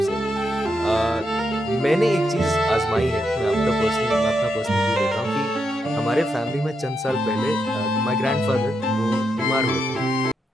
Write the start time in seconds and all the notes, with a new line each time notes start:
0.08 C#2 A4 E5 A5
0.37 G5
0.66 E2 F4 A5
0.95 E4
1.23 D2 A4 F5
1.38 A#4
1.52 A4
1.68 G4
1.81 D3 F4 D5
2.38 E2 A4 E5
2.67 F#5 G5
2.95 E2 G4 E5
3.10 A4
3.24 B4 G5
3.39 G4
3.53 D2 A4 D5
3.81 F5
4.09 D2 D5
4.38 F5
4.67 G2 A#4 D5 A#5
4.96 C5 G5
5.11 A#4
5.25 A2 A4 C#5 A5
5.55 C#4 G5
5.85 D3 D4 D5 F5
6.16 E5
6.47 D3 F5
6.78 G5
7.07 A2 C4 C5 A5
7.37 C4 B5
7.66 A2 C4 A5
7.95 C4
8.24 G#2 B3 B4 E5
8.53 B3 G#5
8.82 A2 C4 C5 A5
9.11 C4 B5
9.38 C3 E4 A4 C6
9.66 E4 D6
9.95 C3 E4 G4 C6
10.25 E4 A4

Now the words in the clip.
سے۔ میں نے ایک چیز آزمائی ہے میں آپ کا پرسنل میں اپنا پرسنل ویو دیتا ہوں کہ ہمارے فیملی میں چند سال پہلے مائی گرینڈ فادر وہ بیمار ہوئے تھے